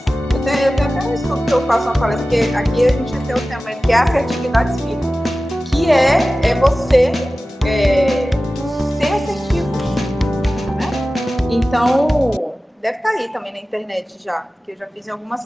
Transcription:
Already playing: F#5
0.06 D2 D3 A3 C4 D4 F#4 A4 C5, kick, closed hi-hat
0.30 C4 D4 F#4 A4 C5, kick, closed hi-hat
0.43 closed hi-hat
0.54 snare
0.66 closed hi-hat
0.77 A1 D4 F#4 A4 D5, kick, closed hi-hat
0.89 closed hi-hat
1.01 D4, closed hi-hat
1.24 D2 E4, closed hi-hat
1.36 closed hi-hat
1.48 snare
1.59 closed hi-hat
1.71 F#4, snare, closed hi-hat
1.83 closed hi-hat
1.94 D2 D3 D4 F#4 A4 B4, kick, closed hi-hat
2.18 D4 F#4 A4 D5, closed hi-hat
2.30 B1, closed hi-hat
2.42 snare
2.65 A1 D4 F#4 A4 C5, kick, closed hi-hat
2.77 closed hi-hat
2.89 A3, kick, closed hi-hat
3.13 D2, closed hi-hat
3.24 closed hi-hat
3.36 snare
3.60 closed hi-hat
3.72 closed hi-hat
3.83 E2 E3 G3 B3 E4 F#4 G4 B4, kick, closed hi-hat
4.07 B3 E4 F#4 G4 A4, kick, closed hi-hat
4.19 closed hi-hat
4.30 snare
4.43 closed hi-hat
4.54 B1 E4 F#4 G4 B4, kick, closed hi-hat
4.67 closed hi-hat
4.78 D4, closed hi-hat
4.91 closed hi-hat
5.02 E2 E4, closed hi-hat
5.14 closed hi-hat
5.25 snare
5.49 F#4, snare, closed hi-hat
5.60 closed hi-hat
5.72 E2 E3 E4 F#4 G4 B4, kick, closed hi-hat
5.85 closed hi-hat
5.95 E4 F#4 G4 D5, closed hi-hat
6.08 C2, closed hi-hat
6.19 snare
6.31 closed hi-hat
6.43 B1 E4 F#4 G4 B4, kick, closed hi-hat
6.55 closed hi-hat
6.66 B3, kick, closed hi-hat
6.79 closed hi-hat
6.91 E2, kick, closed hi-hat
7.02 closed hi-hat
7.14 snare
7.38 closed hi-hat
7.49 closed hi-hat
7.61 D2 D3 A3 C4 D4 G4 A4 C5, kick, closed hi-hat
7.85 C4 D4 G4 A4 B4, kick, closed hi-hat
7.97 closed hi-hat
8.08 snare
8.32 A1 D4 G4 A4 C5, kick, closed hi-hat
8.44 closed hi-hat
8.56 D4, closed hi-hat
8.79 D2, closed hi-hat
8.91 closed hi-hat
9.03 D4, snare
9.27 G3, closed hi-hat
9.38 closed hi-hat
9.50 D2 D3 D4 G4 A4 C5, kick, closed hi-hat
9.73 D4 G4 A4 C5, closed hi-hat
9.85 B1, closed hi-hat
9.97 snare
10.20 A1 D4 G4 A4 B4 B5, kick, closed hi-hat
10.33 closed hi-hat
10.45 A5, kick, snare
10.57 snare
10.68 D2 G5
10.80 snare
10.92 C4 E5, snare
11.15 B3 F#5, snare
11.27 snare
11.39 E2 E3 E4 F#4 G4 B4, kick, closed hi-hat
11.62 kick, closed hi-hat
11.74 closed hi-hat
11.86 snare
12.09 B1 B3, kick, closed hi-hat
12.21 closed hi-hat
12.32 closed hi-hat

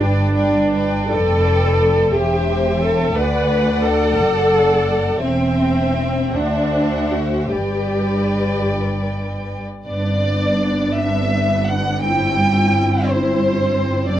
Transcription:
0.00 G1 G2 D4 B4 D5 G5
0.34 B4 D5 G5
0.72 B4 D5 G5
1.09 F1 F2 A4 G5
1.13 B4 D5
2.13 E1 E2 G4 C5 E5 G5
2.81 A4
3.15 D2 B4 D5 F#5
3.82 A4
4.17 F#1 F#2
5.22 E1 E2 C4 C5 E5 G5
6.34 D2 D4 C5 E5 F#5
7.12 F#4
7.50 G1 G2 G4 B4 D5 G5
9.86 G1 G2 B3 D4 D5
10.96 E5
11.67 F#5
12.02 C4 E4 G5
13.07 C5
14.08 F#1 F#2 D4 D5

